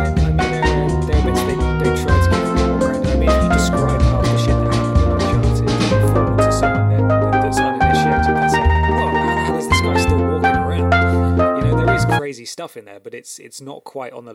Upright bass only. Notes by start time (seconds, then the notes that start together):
Already playing: D#2
0.16 D#2
0.41 D#3
0.88 D#2
1.12 F#2
1.49 D#3
1.84 D#2
2.08 F2
2.32 F3
2.80 F2
3.04 C2
3.40 F3
3.76 C2
4.00 A#1
4.22 A#2
4.71 A#1
4.95 F2
5.32 A#2
5.68 A#1
5.91 G#1
6.27 G#1
6.75 G#1
7.82 D#2
8.16 D#2
8.64 D#2
9.70 F2
10.07 F2
10.54 F2
11.61 A#1
11.98 A#1